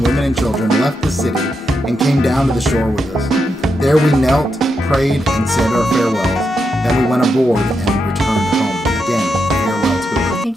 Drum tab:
HH |x-x-x-x-xxx-x-o-|x-x-x-x-xxx-x-o-|x-x-x-x-x-x-x-o-|x-x-x-x-xxx-x-o-|
SD |----o---o---o-o-|----o---o-o-o-o-|----o---o-o-o-o-|----o---o-o-o-o-|
BD |o-o---o---o-----|o-o---o---o---o-|o-o---o---o-----|o-o---o---o---o-|